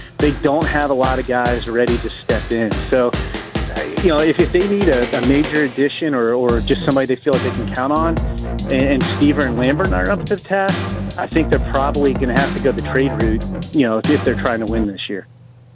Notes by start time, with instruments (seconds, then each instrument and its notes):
0.20 kick, snare, closed hi-hat
0.31 closed hi-hat
0.61 kick, snare, closed hi-hat
0.72 closed hi-hat
0.82 closed hi-hat
1.03 kick, snare, closed hi-hat
1.24 closed hi-hat
1.45 kick, snare, closed hi-hat
1.66 closed hi-hat
1.87 kick, snare, closed hi-hat
1.98 closed hi-hat
2.29 kick, snare, closed hi-hat
2.40 closed hi-hat
2.50 closed hi-hat
2.71 kick, snare, closed hi-hat
2.92 closed hi-hat
3.13 kick, snare, closed hi-hat
3.34 snare, closed hi-hat
3.55 kick, snare, closed hi-hat
3.66 closed hi-hat
3.76 snare
3.97 kick, snare, closed hi-hat
4.08 closed hi-hat
4.18 snare, closed hi-hat
4.39 kick, snare, closed hi-hat
4.60 snare, closed hi-hat
4.81 kick, snare, closed hi-hat
4.92 snare
5.02 snare, closed hi-hat
5.13 snare
5.23 kick, snare, closed hi-hat
5.34 snare, closed hi-hat
5.44 snare
5.55 snare
6.49 wobble bass G1, kick, closed hi-hat, crash
6.70 closed hi-hat
6.91 closed hi-hat
7.02 closed hi-hat
7.33 wobble bass G2, snare, closed hi-hat
7.44 closed hi-hat
7.54 wobble bass G1, closed hi-hat
7.75 closed hi-hat
7.96 wobble bass A#1, closed hi-hat
8.17 kick, closed hi-hat
8.38 closed hi-hat
8.59 wobble bass G1, closed hi-hat
8.70 closed hi-hat
8.80 kick
9.01 wobble bass G2, snare, closed hi-hat
9.12 closed hi-hat
9.22 wobble bass G1, closed hi-hat
9.43 wobble bass D2, closed hi-hat
9.64 closed hi-hat
9.85 wobble bass G1, kick, closed hi-hat
10.06 closed hi-hat
10.27 closed hi-hat
10.38 closed hi-hat
10.69 wobble bass G2, snare, closed hi-hat
10.80 closed hi-hat
10.90 wobble bass G1, closed hi-hat
11.11 closed hi-hat
11.32 wobble bass A#1, closed hi-hat
11.52 kick, closed hi-hat
11.74 closed hi-hat
11.94 wobble bass G1, closed hi-hat
12.06 closed hi-hat
12.15 kick
12.36 wobble bass G1, snare, closed hi-hat
12.48 closed hi-hat
12.57 closed hi-hat
12.78 wobble bass D2, closed hi-hat
12.99 closed hi-hat
13.20 wobble bass G1, kick, closed hi-hat
13.41 closed hi-hat
13.62 closed hi-hat
13.73 closed hi-hat
14.04 wobble bass G2, snare, closed hi-hat
14.15 closed hi-hat
14.25 wobble bass G1, closed hi-hat
14.46 closed hi-hat
14.67 wobble bass A#1, closed hi-hat